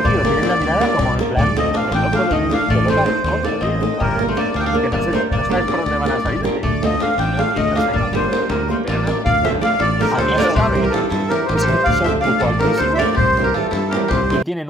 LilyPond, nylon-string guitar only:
\new Staff \with { instrumentName = "Nylon-string guitar" } { \time 7/8 \key g \minor \tempo 4 = 160 r8 <bes d' g' bes'>8 <bes d' g' bes'>8 r8 <bes d' g' bes'>8 r8 <bes d' g' bes'>8 | r8 <a d' f' a'>8 <a d' f' a'>8 r8 <a d' f' a'>8 r8 <a d' f' a'>8 | r8 <a c' ees' a'>8 <a c' ees' a'>8 r8 <a c' ees' a'>8 r8 <a c' ees' a'>8 | r8 <bes d' g' bes'>8 <bes d' g' bes'>8 r8 <bes d' g' bes'>8 r8 <bes d' g' bes'>8 |
r8 <bes d' g' bes'>8 <bes d' g' bes'>8 r8 <bes d' g' bes'>8 r8 <bes d' g' bes'>8 | r8 <a d' f' a'>8 <a d' f' a'>8 r8 <a d' f' a'>8 r8 <a d' f' a'>8 | r8 <bes d' g' bes'>8 <bes d' g' bes'>8 r8 <bes d' g' bes'>8 r8 <bes d' g' bes'>8 | \key d \minor r8 <f a d' f' a'>8 <f a d' f' a'>8 r8 <f a d' f' a'>8 r8 <f a d' f' a'>8 |
r8 <e g c' e' g'>8 <e g c' e' g'>8 r8 <e g c' e' g'>8 r8 <e g c' e' g'>8 | r8 <f a d' f' a'>8 <f a d' f' a'>8 r8 <f a d' f' a'>8 r8 <f a d' f' a'>8 | r8 <e g c' e' g'>8 <e g c' e' g'>8 r8 <e g c' e' g'>8 r8 <e g c' e' g'>8 | }